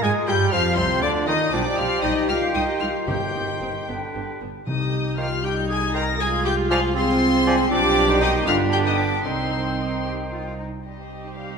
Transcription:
0.02 G#2 G#3 F4 G#4 G#5 G#6
0.27 G2 G3 G4 G5 G6
0.52 F2 F3 F4 F5 F6
0.77 C2 C3 C4 C5 C6
1.01 D2 D3 D4 D5 D6
1.26 D#2 D#3 D#4 D#5 D#6
1.51 B1 F3 G3 D4 F4 G4 D5 G5 D6
1.77 B1 G3 F4 F5 F6
2.02 B1 G3 D#4 F4 D#5 D#6
2.28 C2 D#3 G3 D#4 F4 C5 F5 G5 F6
2.54 C2 G3 D#4 D#5 D#6
2.80 C2 G3 D#4 F4 F5 F6
3.07 G1 G2 D#3 C4 D#4 G4 C5 G5 G6
3.34 G1 C4 D#4
3.61 G1 C4 D#4
3.88 G1 D3 B3 D4 B4 G5
4.15 G1 B3 D4
4.40 G1 B3 D4
4.67 C2 C3 G3 D#4 G4 D#5 D#6
5.18 D#3 F4 C5 F5 G5 F6
5.43 D#4 G4 G5 G6
5.69 G#4 G#5 G#6
5.94 D#3 A#4 C5 G5 A#5 A#6
6.19 G#3 F4 G#4 G#5 G#6
6.44 G4 G5 G6
6.70 F3 F4 D5 F5 G#5 F6
6.95 G#3 C4 G#4 C5 C6
7.47 F3 D5 G#5
7.71 B1 F3 G3 D4 F4 G4 D5 G5 D6
8.08 D#3 D#4 C5
8.21 D#4 D#5 D#6
8.46 G1 D3 B3 D4 F4 B4 F5 G5 F6
8.72 G4 G5 G6
8.85 D#4 D#5 D#6
8.98 D4 D5 D6
9.24 C2 D#3 C4 D#4 C5 G5 C6
10.06 G4
10.33 F4
10.59 D#4
10.84 C2 G3 C4 D#4 G4 D#5
10.98 C4
11.11 D#4
11.25 C4
11.36 G3 F5
11.49 C4

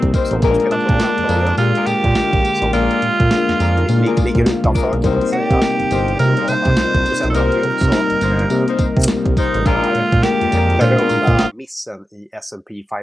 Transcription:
Already playing: C3 G3 A#3 C4 D#4 G4 A#4 C5
0.02 C2, kick, closed hi-hat
0.14 C4 D#4 A#4 C5, kick, closed hi-hat, tambourine
0.31 A1, closed hi-hat
0.42 A#1 D3 G#3 A#3 D4 F4 G#4 A#4, kick, closed hi-hat, tambourine
0.60 closed hi-hat
0.71 A#2 D4, closed hi-hat
0.89 A#2, kick, closed hi-hat
0.99 G#3 A#3 D4 F4 A#4, snare, closed hi-hat, tambourine
1.18 F2, closed hi-hat
1.29 F2 A#3 D4 G#4 A#4, closed hi-hat, tambourine
1.47 closed hi-hat
1.57 A#2 G#3 A#3 D4 F4 G4, closed hi-hat, tambourine
1.75 A#3 D4 G#4 A#4, closed hi-hat
1.87 A#2 G4, closed hi-hat, tambourine
2.04 A#2, kick, closed hi-hat
2.15 A#1 G#3 A#3 D4 F4 A#4, snare, closed hi-hat, tambourine
2.33 A#1, kick, closed hi-hat
2.45 closed hi-hat, tambourine
2.62 A1, closed hi-hat
2.73 A#1 G#3 A#3 D4 F4 G#4 A#4, closed hi-hat, tambourine
2.91 closed hi-hat
3.02 A#2, closed hi-hat
3.20 A#2, kick, closed hi-hat
3.31 G#3 A#3 D4 F4 A#4, snare, closed hi-hat, tambourine
3.49 F2, snare, closed hi-hat
3.60 F2 A#3 D4 G#4 A#4, closed hi-hat, tambourine
3.77 closed hi-hat
3.88 A#2 G#3 A#3 D4 F4 A#4, closed hi-hat, tambourine
4.06 A#3 D4 G#4 A#4, closed hi-hat
4.17 A#2, kick, closed hi-hat, tambourine
4.35 A#2, kick, closed hi-hat
4.45 C2 G#3 A#3 D4 F4 A#4, snare, closed hi-hat, tambourine
4.64 C2, kick, closed hi-hat
4.75 A#3 D4 G#4 A#4, kick, closed hi-hat, tambourine
4.93 B1, closed hi-hat
5.03 C2 C3 G3 A#3 C4 D#4 A#4 C5, kick, closed hi-hat, tambourine
5.21 closed hi-hat
5.33 C3 G4, closed hi-hat
5.50 C3, kick, closed hi-hat
5.61 G3 A#3 C4 D#4 A#4, snare, closed hi-hat, tambourine
5.80 G1, closed hi-hat
5.90 G1 C4 D#4 A#4 C5, closed hi-hat, tambourine
6.08 closed hi-hat
6.19 C3 G3 A#3 C4 D#4 A#4, closed hi-hat, tambourine
6.37 C4 D#4 A#4 C5, closed hi-hat
6.48 C3 C5, closed hi-hat, tambourine
6.65 C3, kick, closed hi-hat
6.77 C2 G3 A#3 C4 D#4 F4, snare, closed hi-hat, tambourine
6.95 C2, kick, closed hi-hat
7.06 closed hi-hat, tambourine
7.23 B1, closed hi-hat
7.30 A4
7.34 C2 G3 A#3 C4 D#4 A#4 C5, closed hi-hat, tambourine
7.52 closed hi-hat
7.63 C3, closed hi-hat
7.81 C3, kick, closed hi-hat
7.92 G3 A#3 C4 D#4 A#4, snare, closed hi-hat, tambourine
8.10 G1, closed hi-hat
8.21 G1 C4 D#4 A#4 C5, closed hi-hat, tambourine
8.39 closed hi-hat
8.50 C3 G3 A#3 C4 D#4 A#4, closed hi-hat, tambourine
8.68 C4 D#4 A#4 C5, closed hi-hat
8.79 C3, kick, closed hi-hat, tambourine
8.96 C3, kick, closed hi-hat
9.08 C2 G3 A#3 C4 D#4 A#4, snare, closed hi-hat, tambourine
9.25 C2, kick, closed hi-hat
9.37 C4 D#4 A#4 C5, kick, closed hi-hat, tambourine
9.54 A1, closed hi-hat
9.65 A#1 D3 G#3 A#3 D4 F4 G#4 A#4, kick, closed hi-hat, tambourine
9.84 closed hi-hat
9.95 A#2, closed hi-hat
10.12 A#2, kick, closed hi-hat
10.23 G#3 A#3 D4 F4 G4 A#4, snare, closed hi-hat, tambourine
10.41 F2, closed hi-hat
10.52 F2 A#3 D4 G#4 A#4, closed hi-hat, tambourine
10.70 closed hi-hat
10.80 A#2 G#3 A#3 D4 F4 C5, closed hi-hat, tambourine
10.98 A#3 D4 G#4 A#4, closed hi-hat
11.09 A#2, closed hi-hat, tambourine
11.27 A#2, kick, closed hi-hat
11.39 A#1 G#3 A#3 D4 F4 A#4, snare, closed hi-hat, tambourine

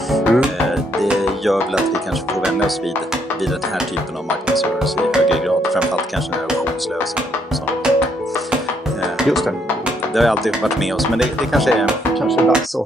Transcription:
0.09 F#2 C#3 F#3 A3 C#4 G#4, cajon bass
0.26 F#3 A3 C#4 G#4, cajon bass
0.42 muted nylon-string guitar stroke, cajon bass, clap
0.60 F#3 A3 C#4 G#4, cajon bass
0.76 E2, cajon bass
0.93 G#3 A4
1.10 B4, cajon slap, clap
1.27 A4, cajon bass, cajon slap
1.45 G#4
1.62 F#4
1.78 E4, cajon slap, clap
1.96 G#4
2.12 E2, cajon bass
2.29 E3 F#4
2.45 E4, cajon slap, clap
2.63 F#4, cajon bass
2.79 E4
2.97 B3
3.13 cajon slap, clap
3.30 E2
3.47 F#3, cajon bass
3.63 A3 G#4, cajon slap
3.80 F#4, cajon slap, clap
3.97 G#4, cajon bass
4.16 A4
4.32 B4
4.44 C#5 D#5, cajon slap, clap
4.65 A4
4.81 F#3, cajon bass
4.98 A3 B4
5.14 C#5, cajon slap, clap
5.32 B4, cajon bass
5.49 C#5
5.82 cajon slap, clap
6.00 cajon slap
6.16 E2, cajon bass
6.34 B3 B4
6.50 C#5, cajon slap, clap
6.67 B4, cajon bass, cajon slap
6.85 A4
7.02 G#4
7.17 cajon slap, clap
7.34 clap
7.51 E2, cajon bass
7.69 B3 B4
7.85 C#5, cajon slap, clap
8.02 B4, cajon bass, cajon slap
8.19 A4
8.36 G#4
8.52 cajon slap, clap
8.70 E2
8.86 F#3, cajon bass
9.02 A3 A4
9.19 B4, cajon slap, clap
9.36 A4, cajon bass, cajon slap
9.53 G#4
9.69 F#4
9.77 G#4
9.83 F#4, cajon slap, clap
10.03 F#4, clap
10.20 E2 E4, cajon bass
10.37 G#3, cajon slap
10.54 cajon slap, clap
10.65 cajon slap
10.77 cajon bass
10.99 cajon bass
11.10 cajon bass
11.21 cajon bass, clap
11.33 cajon bass
11.44 cajon bass
11.54 E2 B2 E3 G#3 B3 E4, cajon bass
11.71 E3 G#3 B3 E4
11.88 muted nylon-string guitar stroke, cajon slap, clap
12.05 E3 G#3 B3 E4, cajon bass, cajon slap
12.21 E2 B2 E3 G#3 B3 E4
12.39 E3 G#3 B3 E4
12.55 muted nylon-string guitar stroke, cajon slap, clap

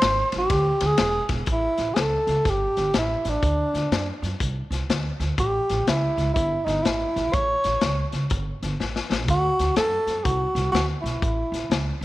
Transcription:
Already playing: C5
0.02 G#1, snare, ride
0.32 G#1, snare, ride
0.38 G4
0.50 D2, kick, snare, ride
0.81 D2, snare, ride
0.86 G#4
0.98 E1, snare, ride
1.29 E1, kick, snare, ride
1.46 A1, kick, closed hi-hat
1.51 E4
1.78 A1, snare, closed hi-hat
1.94 C#2 G#4, snare, closed hi-hat
2.00 A4
2.27 C#2, snare, closed hi-hat
2.45 G1, kick, snare, closed hi-hat
2.50 G4
2.77 G1, snare, closed hi-hat
2.94 A1, snare, closed hi-hat
2.98 E4
3.25 A1, snare, closed hi-hat
3.30 D4
3.42 D2, kick, closed hi-hat
3.74 D2, snare, closed hi-hat
3.91 F#2, snare, closed hi-hat
4.22 F#2, snare, closed hi-hat
4.40 C2, kick, closed hi-hat
4.71 C2, snare, closed hi-hat
4.90 D2, snare, closed hi-hat
5.20 D2, snare, closed hi-hat
5.38 A1 G4, kick, closed hi-hat
5.70 A1, snare, closed hi-hat
5.87 C#2 E4, snare, closed hi-hat
6.17 C#2, snare, closed hi-hat
6.34 G1 E4, kick, closed hi-hat
6.65 G1 D#4, snare, closed hi-hat
6.83 A1 E4, snare, closed hi-hat
7.16 A1, snare, closed hi-hat
7.33 A1 C#5, kick, closed hi-hat
7.64 A1, snare, closed hi-hat
7.81 C#2, snare, closed hi-hat
8.12 C#2, snare, closed hi-hat
8.30 G1, kick, closed hi-hat
8.62 G1, snare, closed hi-hat
8.80 A1, snare
8.96 snare
9.11 A1, snare
9.28 D2 F#4, kick, snare, closed hi-hat
9.59 D2, snare, closed hi-hat
9.76 F#2 A4, snare, closed hi-hat
10.07 F#2, snare, closed hi-hat
10.24 C2 F#4, kick, closed hi-hat
10.55 C2, snare, closed hi-hat
10.72 D2 F#4, snare, closed hi-hat
11.02 B1 E4, closed hi-hat
11.06 snare
11.22 A1, kick, closed hi-hat
11.52 A1, snare, closed hi-hat
11.70 C#2, snare, closed hi-hat
12.01 C#2

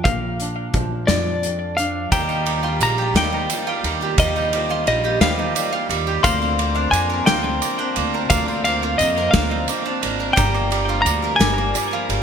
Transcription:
Already playing: F3
0.04 A#1 A#2 F5, kick, closed hi-hat
0.40 D4, closed hi-hat
0.74 A#1 F3, kick, closed hi-hat
1.07 F2 D5, snare, closed hi-hat
1.12 F4
1.43 F2, closed hi-hat
1.77 D4 F5, closed hi-hat
2.12 D#2 D#3 F3 G3 A#3 D#4 F4 G4 A#4 D#5 G5 A#5, kick, ride, tambourine
2.29 D#4, tambourine
2.46 F3 G3 A#3 D#4 F4 G4 A#4 D#5, ride
2.63 A#3 F4 G4
2.80 A#1 G3 D#4 F4 A#4 D#5 A#5, ride, tambourine
2.98 A#3 F4 G4
3.14 D#2 D#3 F3 G3 A#3 D#4 F4 A#4 D#5 G5, snare, ride
3.18 G4
3.33 D#4
3.49 F3 G3 A#3 D#4 F4 G4 A#4 D5, ride, tambourine
3.67 A#3 F4 G4
3.84 D#2 G3 D#4 F4 A#4 D#5, ride, tambourine
4.01 A#3 F4 G4
4.18 D#2 D#3 F3 G3 A#3 D#4 F4 G4 A#4 D#5 F5, kick, ride, tambourine
4.36 D#4, tambourine
4.53 F3 G3 A#3 D#4 F4 G4 A#4 C5, ride
4.69 A#3 F4 G4
4.86 A#1 G3 D#4 F4 A#4 D#5, ride
5.04 A#3 F4 G4
5.20 D#2 D#3 F3 G3 A#3 D#4 F4 G4 A#4 C5 F5, snare, ride
5.39 D#4
5.55 F3 G3 A#3 D#4 F4 G4 A#4 D5, ride, tambourine
5.73 A#3 F4 G4
5.89 D#2 G3 D#4 F4 A#4 D#5, ride, tambourine
6.07 A#3 F4 G4
6.23 D2 D3 F3 A#3 C4 D4 F4 A#4 C5 D5 F5 C6, kick, ride, tambourine
6.42 C4, tambourine
6.59 F3 A#3 C4 D4 F4 A#4 C5 D5, ride
6.75 C4 D4 A#4
6.91 F2 A#3 D4 F4 C5 D5 G#5, ride, tambourine
7.10 C4 D4 A#4
7.26 D2 D3 F3 A#3 C4 D4 F4 A#4 F5 G5, snare, ride
7.44 C4
7.62 F3 A#3 C4 D4 F4 A#4 C5 F5, ride, tambourine
7.78 C4 D4 A#4
7.96 D2 A#3 D4 F4 C5 D5, ride, tambourine
8.14 C4 D4 A#4
8.30 D2 D3 F3 A#3 C4 D4 F4 A#4 D5 F5, kick, ride, tambourine
8.48 C4, tambourine
8.64 F3 A#3 C4 D4 F4 A#4 C5 F5, ride, tambourine
8.82 C4 D4 F4 A#4
8.98 F2 A#3 C4 F4 C5 D#5, ride, tambourine
9.02 F5
9.16 C4 D4 A#4, tambourine
9.31 D2 D3 A#3 F5, kick, snare, ride
9.35 F3 A#3 C4 D4 F4 A#4 C5 F5
9.51 C4
9.68 F3 A#3 C4 D4 F4 A#4 C5 F5, ride, tambourine
9.85 C4 D4 A#4
10.03 G#1 A#3 D4 F4 C5 D5, ride, tambourine
10.19 C4 D4 A#4
10.33 G2 G3 G5, ride
10.37 G1 G2 D3 F3 G3 A#3 D4 F4 A#4 D5 A#5, kick, tambourine
10.54 A#3, tambourine
10.71 F3 G3 A#3 D4 F4 A#4 D5, ride
10.88 F3 A#3 D4 F4 A#4
11.02 D2 A#5
11.06 G3 D4 F4 A#4 D5, ride, tambourine
11.22 F3 A#3 D4 A#4
11.36 G1 G2 D3 G#5
11.40 F3 G3 A#3 D4 F4 A#4, snare, ride
11.58 A#3
11.74 F3 G3 A#3 D4 F4 A#4 D5, ride, tambourine
11.91 F3 A#3 D4 F4 A#4
12.09 G1 G3 D4 F4 A#4 D5, ride, tambourine

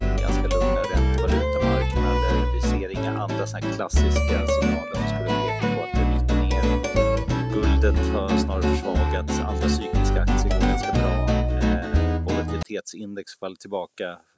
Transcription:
Already playing: G1 D3 F#3 B3 D4 G4 E5
0.18 D5
0.28 D3 F#3 B3 D4 G4
0.51 C#5
0.60 D3 F#3 B3 D4 G4
0.84 B4
0.93 C2 C3 G3 A#3 E4
0.97 G4 A4
1.18 A#4
1.27 D2 C3 G3 A#3 E4 G4
1.32 C5
1.60 C2 C3 G3 A#3 E4 G4
1.81 A4
1.93 B1 B2 F#3 A3 D4 F#4 B4
2.29 B2 F#3 A3 D4 F#4 B4
2.63 B2 F#3 A3 D4 F#4 B4
2.94 A1 E3 G3 C#4 E4 A4
3.29 E3 G3 C#4 E4 A4
3.61 E3 G3 C#4 E4 A4
3.93 D2 D3 F#3 A3 B3 D4 F#4 B4 E5
4.16 D5
4.28 D3 F#3 A3 B3 D4 F#4 B4
4.48 C#5
4.61 D3 F#3 A3 B3 D4 F#4 B4 D5
4.94 A1 D3 F#3 A3 B3 D4 F#4 B4 E5
5.27 D3 F#3 A3 B3 D4 F#4 B4
5.48 A4
5.61 D3 F#3 A3 B3 D4 F#4 B4
5.94 B1 B2 F#3 A3 D4 F#4 B4
6.29 B2 F#3 A3 D4 F#4 B4
6.50 A3 D4 F#4 B4
6.62 B2 F#3 A3 D4 F#4 B4
6.83 A3 D4 F#4 D5
6.94 A1 E3 G3 C#4 E4 A4 C#5
7.17 B4
7.28 B1 E3 G3 C#4 E4 A4
7.50 C#4 E4 A4
7.61 C#2 E3 G3 C#4 E4 A4
7.82 C#4 E4 A4
7.94 D2 D3 F#3 A3 C#4 F#4 A4
8.29 D3 F#3 A3 C#4 F#4 A4
8.50 A3 C#4 F#4
8.61 D3 F#3 A3 C#4 F#4 A4
8.82 A3 C#4 F#4
8.94 D2 D3 A3 C4 F#4 A4
9.28 D3 A3 C4 F#4 A4
9.49 C4 F#4 A4
9.62 D3 A3 C4 F#4 A4
9.81 C4 F#4 A4
9.93 G1 D3 F#3 B3 D4 G4
10.27 D3 F#3 B3 D4 G4
10.47 B3 D4 G4 E5
10.60 D3 F#3 B3 D4 G4 F#5
10.81 B3 D4 G4 G5
10.93 B1 B2 D#3 F#3 A3 B3 D#4 F#4 A4 D#5
11.27 B2 D#3 F#3 A3 B3 D#4 F#4 A4
11.48 A3 D#4 F#4
11.61 B2 D#3 F#3 A3 B3 D#4 F#4 A4
11.82 A3 D#4 F#4
11.93 E2 E3 G#3 B3 D#4 G#4
12.28 E3 G#3 B3 D#4 G#4
12.48 B3 D#4 G#4

